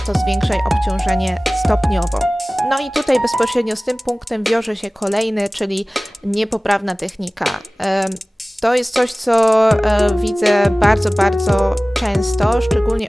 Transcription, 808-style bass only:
Already playing: B1
0.15 B1
0.43 B1
0.71 G#1
1.18 D#2
1.41 G#1
1.65 G#1
1.84 G#1
9.71 B1
10.65 B1
10.84 F#2
11.21 D#2
11.49 B1
12.15 B1
12.43 B1
12.71 G#1

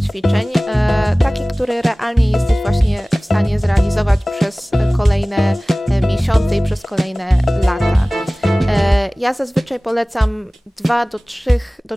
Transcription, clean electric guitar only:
0.09 muted clean electric guitar stroke
0.24 F4 B4 E5
0.41 muted clean electric guitar stroke
0.55 F4 B4 E5
0.72 muted clean electric guitar stroke
0.88 F4 B4 E5
1.05 muted clean electric guitar stroke
1.21 F4 B4 E5
1.70 muted clean electric guitar stroke
1.86 muted clean electric guitar stroke
2.02 muted clean electric guitar stroke
2.34 F4 B4 E5
2.49 F4 B4 F5
2.82 muted clean electric guitar stroke
2.99 muted clean electric guitar stroke
3.15 muted clean electric guitar stroke
3.31 F4 B4 E5
3.46 muted clean electric guitar stroke
3.64 muted clean electric guitar stroke
3.78 F4 B4 E5
4.10 muted clean electric guitar stroke
4.27 F4 B4 E5
4.58 muted clean electric guitar stroke
4.73 F4 B4 E5
4.91 muted clean electric guitar stroke
5.23 muted clean electric guitar stroke
5.37 F4 B4 E5
5.55 muted clean electric guitar stroke
5.70 F4 B4 E5
5.87 muted clean electric guitar stroke
6.02 F4 B4 E5
6.20 muted clean electric guitar stroke
6.35 E4 A#4 D#5
6.47 F4 B4 E5
6.85 muted clean electric guitar stroke
7.00 muted clean electric guitar stroke
7.16 muted clean electric guitar stroke
7.48 F4 B4 E5
7.63 F4 B4 F5
7.94 muted clean electric guitar stroke
8.11 muted clean electric guitar stroke
8.28 muted clean electric guitar stroke
8.44 F4 B4 E5
8.59 muted clean electric guitar stroke
8.76 muted clean electric guitar stroke

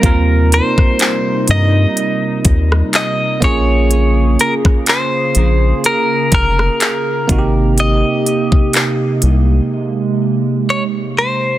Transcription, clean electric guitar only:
Already playing: A#4
0.54 C5
1.51 D#5
2.96 D#5
3.44 C#5
4.41 A#4
4.89 C5
5.86 A#4
6.34 A#4
7.80 D#5
10.70 C#5
11.18 C5

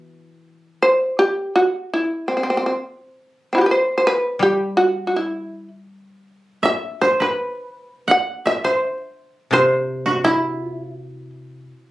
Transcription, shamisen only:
0.82 C5
1.19 G4
1.56 F#4
1.94 E4
2.28 C4
2.37 C4
2.43 C4
2.50 C4
2.57 C4
2.66 C4
3.53 C4 E4
3.58 F#4 G4
3.66 B4
3.71 C5
3.98 C5
4.07 B4
4.43 G4
4.77 F#4
5.07 F#4
5.16 E4
6.65 E5
7.02 C5
7.22 B4
8.11 F#5
8.47 E5
8.65 C5
9.53 C5
10.25 E4

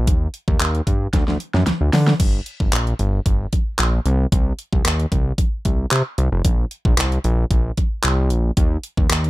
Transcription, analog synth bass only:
0.07 D#2
0.48 D#2
0.61 D#2
0.87 G2
1.13 D2
1.28 D2
1.54 F#2
1.67 D2
1.81 D2
1.93 D3
2.20 G1
2.60 G1
2.73 A#1
2.99 G1
3.26 G1
3.79 A#1
4.06 C2
4.32 C2
4.73 C2
4.85 D#2
5.12 C2
5.65 C2
5.92 C3
6.18 C2
6.32 F1
6.45 A#1
6.85 A#1
6.98 C2
7.25 A#1
7.51 A#1
8.04 C2
8.31 A#1
8.57 D#2
8.97 D#2
9.10 D#2

